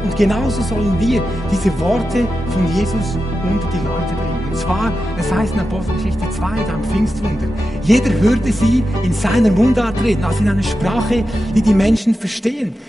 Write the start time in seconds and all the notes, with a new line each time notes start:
Already playing: E1 E2
0.07 E2 G4 B4 E5
0.23 E2 G3 E4 G4 G5
0.40 E2 E3 G4 B4 E5
0.58 E2 G3 E4 G4 G5
0.75 E2 E4 G4 B4 E5
0.92 E2 E4 G4 G5
1.09 E2 E3 G3 G4 B4 E5
1.26 E2 E4 G4 G5
1.43 E2 G3 G4 B4 E5
1.59 E2 E4 G4 G5
1.77 E2 E3 G4 B4 E5
1.95 E2 G3 E4 G4 G5
2.11 E2 G3 G4 B4 E5
2.28 E2 E4 G4 G5
2.46 E2 E3 G3 G4 B4 E5
2.63 E3 B3 E4 G4 G5
2.80 E2 G4 B4 E5
2.97 E2 G3 E4 G4 G5
3.14 E2 E3 G4 B4 E5
3.31 E2 G3 E4 G4 G5
3.48 E2 E4 G4 B4 E5
3.65 E2 E4 G4 G5
3.82 E2 E3 G3 G4 B4 E5
3.99 E2 E4 G4 G5
4.15 E2 G3 G4 B4 E5
4.32 E2 E4 G4 G5
4.50 E2 E3 G4 B4 E5
4.67 E2 G3 E4 G4 G5
4.83 E2 G3 G4 B4 E5
5.00 E2 E4 G4 G5
5.18 D1 D2 D3 F#3 F#4 A4 D5 A5
5.37 D3 A3
5.52 D2 F#4 D5 A5
5.71 D2 F#3
5.87 D2 D3 F#4 D5 A5
6.04 D2 F#3
6.21 D2 D4 F#4 D5 A5
6.39 D2 D4
6.55 D2 D3 F#3 F#4 A4 D5 A5
6.73 D2 D4
6.89 D2 F#3 F#4 D5 A5
7.06 D2
7.23 D2 D3 F#4 D5 A5
7.40 D2 F#3
7.58 D2 F#3 F#4 D5 A5
7.75 D2 D4
7.91 G1 G2 G3 G4 B4 D5 B5
8.09 G3 D4
8.26 G2 G4 D5 B5
8.43 G2 B3
8.59 G1 G2 G3 G4 D5 B5
8.78 G2 B3
8.94 G2 G4 D5 B5
9.11 G2 G4
9.27 G1 G2 G3 G4 B4 D5 B5
9.45 G2 G4
9.61 G2 B3 G4 D5 B5
9.80 G2
9.95 G1 G2 G3 G4 D5 B5
10.13 G2 B3
10.30 G2 B3 G4 D5 B5
10.47 G2 G4
10.63 D1 D2 D3 F#3 F#4 A4 D5 A5
10.82 D3 A3
10.98 D2 F#4 D5 A5
11.16 D2 F#3
11.33 D2 D3 F#4 D5 A5
11.50 D2 F#3
11.66 D2 D4 F#4 D5 A5
11.84 D2 D4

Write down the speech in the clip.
Und genauso sollen wir diese Worte von Jesus unter die Leute bringen. Und zwar, es heißt in Apostelgeschichte 2, da im Pfingstwunder, jeder hörte sie in seiner Mundart reden, also in einer Sprache, die die Menschen verstehen.